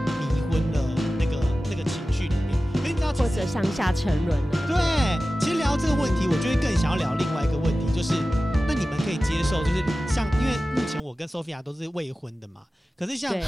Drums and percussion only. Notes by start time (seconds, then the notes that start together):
0.07 snare, closed hi-hat
0.30 kick, closed hi-hat
0.52 kick, snare, closed hi-hat
0.75 kick, closed hi-hat
0.97 snare, closed hi-hat
1.20 kick, closed hi-hat
1.42 kick, closed hi-hat
1.65 closed hi-hat
1.86 snare, closed hi-hat
2.08 kick, closed hi-hat
2.31 kick, closed hi-hat
2.53 kick, closed hi-hat
2.74 snare, closed hi-hat
2.97 kick, closed hi-hat
3.19 kick, closed hi-hat
3.41 closed hi-hat
3.63 snare, closed hi-hat
3.86 kick, closed hi-hat
4.09 kick, snare, closed hi-hat
4.31 kick, closed hi-hat
4.53 snare, closed hi-hat
4.76 kick, open hi-hat
4.98 kick, closed hi-hat
5.20 closed hi-hat
5.42 snare, closed hi-hat
5.65 kick, closed hi-hat
5.87 kick, closed hi-hat
6.09 kick, closed hi-hat
6.31 snare, closed hi-hat
6.54 kick, closed hi-hat
6.76 kick, closed hi-hat
6.99 closed hi-hat
7.20 snare, closed hi-hat
7.43 kick, closed hi-hat
7.65 kick, closed hi-hat
7.88 kick, closed hi-hat
8.10 snare, closed hi-hat
8.32 kick, closed hi-hat
8.54 kick, closed hi-hat
8.76 closed hi-hat
8.99 snare, closed hi-hat
9.21 kick, closed hi-hat
9.43 kick, snare, closed hi-hat
9.65 kick, closed hi-hat
9.87 snare, closed hi-hat
10.10 kick, closed hi-hat
10.32 kick, closed hi-hat
10.55 closed hi-hat
10.77 snare, closed hi-hat